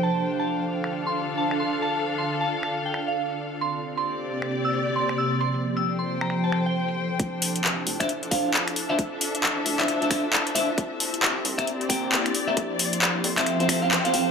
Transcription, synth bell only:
X:1
M:4/4
L:1/16
Q:"Swing 16ths" 1/4=134
K:Dm
V:1 name="Synth bell"
a2 z a2 z4 c'2 z a z c' z | a2 z c' z a z a z g z f4 z | c'2 z c'2 z4 e'2 z c' z e' z | c'2 z e' z c' z b z a z g4 z |
z16 | z16 | z16 | z16 |]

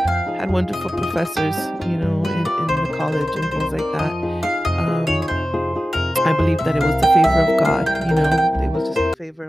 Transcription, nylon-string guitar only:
X:1
M:6/8
L:1/8
Q:3/8=92
K:Cm
V:1 name="Nylon-string guitar"
F, [EFA] [EFA] C, [EFA] [EFA] | G, [CEG] [CEG] G, [FG=B] [FGB] | C, [CEB] [CEB] G, [CEB] [CEB] | [K:Fm] F, [EFA] [EFA] C, [EFA] [EFA] |
C, [EFA] [EFA] C, [EFA] [EFA] | C, [C=EB] [CEB] G, [CEB] [CEB] | G, [C=EB] [CEB] G, [CEB] [CEB] |]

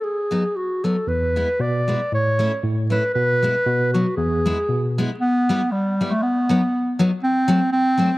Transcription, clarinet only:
X:1
M:2/4
L:1/16
Q:"Swing" 1/4=117
K:E
V:1 name="Clarinet"
G4 F2 A2 | B4 =d4 | c4 z2 B2 | B6 F2 |
G6 z2 | [K:Em] B,4 G,3 A, | B,6 z2 | C4 C4 |]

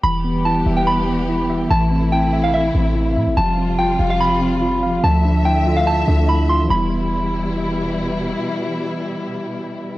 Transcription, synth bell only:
X:1
M:4/4
L:1/16
Q:1/4=144
K:Ephr
V:1 name="Synth bell"
b4 a3 g b8 | a4 g3 f e8 | a4 g3 f b8 | a4 g3 f a4 b2 c'2 |
b12 z4 | z16 |]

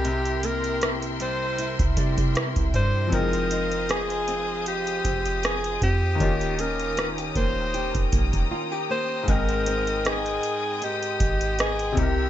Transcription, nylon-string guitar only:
X:1
M:4/4
L:1/16
Q:"Swing 16ths" 1/4=78
K:Ab
V:1 name="Nylon-string guitar"
C,2 B,2 =E2 G,2 E2 G,2 E2 G,2 | F,2 E2 A2 C4 C4 C2 | E,2 D2 F G B,2 G2 B,2 F G B,2 | A,,2 C2 E4 E4 E2 C,2 |]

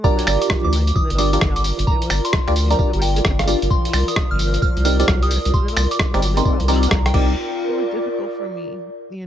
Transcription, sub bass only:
X:1
M:4/4
L:1/16
Q:"Swing 16ths" 1/4=131
K:Gphr
V:1 name="Sub bass" clef=bass
z2 G,,, z2 D,,3 z G,,,3 G,,,3 G,,, | z2 G,,, z2 D,,3 z G,,,3 G,,,3 G,,, | z2 C,, z2 G,,,3 z C,,3 C,,3 C,, | z2 C,, z2 G,,,3 z C,,3 C,,2 C,,2 |
z16 |]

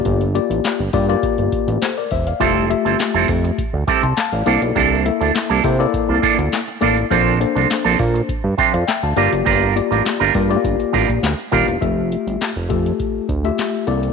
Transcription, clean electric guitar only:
X:1
M:4/4
L:1/16
Q:1/4=102
K:F
V:1 name="Clean electric guitar"
z16 | [G,CEA]2 z [G,CEA] z [G,CEA] z4 [G,CEA] z3 [B,DEA] z | [B,DEA]2 z [B,DEA] z [B,DEA] z3 [B,DEA] [B,DEA] z3 [B,DEA] z | [F,CDA]2 z [F,CDA] z [F,CDA] z4 [F,CDA] z3 [G,DFB] z |
[G,DFB]2 z [G,DFB] z [G,DFB] z4 [G,DFB] z3 [G,DFB] z | z16 |]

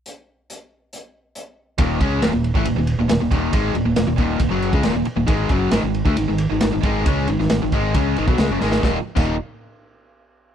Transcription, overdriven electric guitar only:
X:1
M:4/4
L:1/16
Q:1/4=136
K:Ab
V:1 name="Overdriven electric guitar" clef=bass
z16 | [E,,B,,E,]2 [D,A,D]2 [E,,B,,] [E,,B,,]2 [=A,,_F,] [E,,B,,] [E,,B,,]2 [E,,B,,] [E,,B,,] [E,,B,,] [E,,B,,E,]2 | [A,,E,A,]2 [E,,B,,] [E,,B,,] [E,,B,,] [E,,B,,] [E,,B,,E,]2 [E,,B,,] [_G,,D,_G,]2 [D,A,] [E,,B,,] [E,,B,,] z [E,,B,,] | [A,,E,A,]2 [_G,,D,_G,]2 [A,,E,] [A,,E,]2 [=D,=A,] [_A,,E,] [A,,E,]2 [A,,E,] [A,,E,] [A,,E,] [A,,E,_A,]2 |
[D,A,D]2 [A,,E,] [A,,E,] [A,,E,] [A,,E,] [A,,E,A,]2 [D,A,D]2 [A,,E,] [_C,_G,] [D,A,] [_G,,D,] [A,,E,A,]2 | [E,,B,,E,G,B,E] z2 [E,,B,,E,G,B,E]2 z8 z3 |]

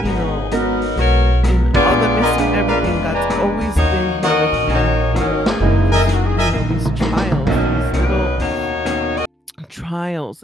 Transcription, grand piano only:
X:1
M:4/4
L:1/8
Q:"Swing" 1/4=129
K:G#m
V:1 name="Grand piano"
z2 [B,DFA] z4 [B,=D^EB]- | [B,=D^EB]2 [B,DEG]3 z3 | z8 | [G,A,DE] z6 z |
[F,A,CD] z6 z |]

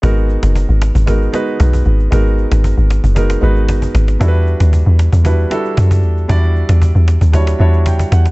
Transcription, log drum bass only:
X:1
M:4/4
L:1/16
Q:1/4=115
K:G#m
V:1 name="Log drum bass" clef=bass
G,,,3 F,,,2 G,,,2 G,,,3 z2 B,,,2 G,,,2 | G,,,3 G,,,2 G,,,2 F,,,3 G,,,4 G,,,2 | E,,3 D,,2 E,,2 E,,3 z2 F,,2 E,,2 | E,,3 E,,2 E,,2 D,,3 E,,4 E,,2 |]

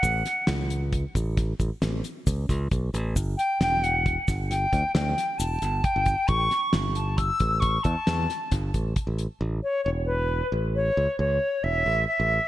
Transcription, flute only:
X:1
M:7/4
L:1/8
Q:1/4=134
K:Amix
V:1 name="Flute"
f2 z12 | z g g f2 z g2 g2 a2 g2 | c'2 z a e'2 c' a3 z4 | z c c B2 z c2 c2 e2 e2 |]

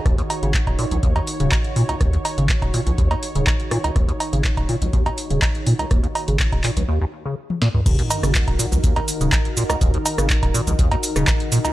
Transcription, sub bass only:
X:1
M:4/4
L:1/16
Q:1/4=123
K:Ebm
V:1 name="Sub bass" clef=bass
E,,, z2 A,,, z E,,, z B,,, z3 E,,, z4 | E,,, z2 A,,, z E,,, z B,,, z3 E,,, z4 | E,,, z2 A,,, z E,,, z B,,, z3 E,,, z4 | E,,, z2 A,,, z E,,, z B,,, z8 |
E,,, z2 A,,, z E,,, z B,,, z3 E,,, z4 | E,,, z2 A,,, z E,,, z B,,, z3 E,,, z4 |]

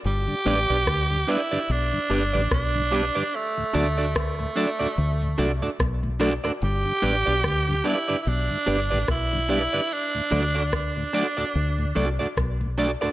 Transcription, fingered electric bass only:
X:1
M:4/4
L:1/16
Q:"Swing 16ths" 1/4=73
K:G
V:1 name="Fingered electric bass" clef=bass
G,,, z A,,, B,,, D,,2 z2 B,,, z G,,, A,,, B,,,3 z | z2 D,,4 z2 D,,2 C,, z B,,,3 z | G,,, z A,,, B,,, D,,2 z2 B,,, z G,,, A,,, B,,,3 z | z2 D,,4 z2 D,,2 C,, z B,,,3 z |]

